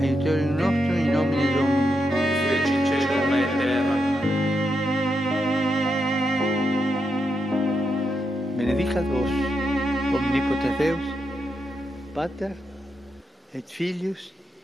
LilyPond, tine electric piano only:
<<
  \new Staff \with { instrumentName = "Tine electric piano" } { \time 4/4 \key des \major \tempo 4 = 54 << { r1 | r4. f''16 ges''16 aes''8 f''8 ees''8 c''8 | r1 | } \\ { <bes des' ges' des''>4 <bes des' ges' des''>4 <bes des' ges' des''>4 <bes des' ges' ees''>4 | <aes c' ees' bes' c''>4 <aes c' ees' ees''>4 <aes c' ees' f'>4 <aes c' ees' c''>4 | <aes des' f' des''>1 | } >> }
  \new Staff \with { instrumentName = "Tine electric piano" } { \clef bass \time 4/4 \key des \major <ges, des>2.~ <ges, des>8 r8 | <aes, ees>1 | des,1 | }
>>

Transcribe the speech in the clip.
Aiutorium nostrum in nomine Domini. Qui feci celum et terram. Benedicat vos, omnipotens Deus, Pater, et Filius,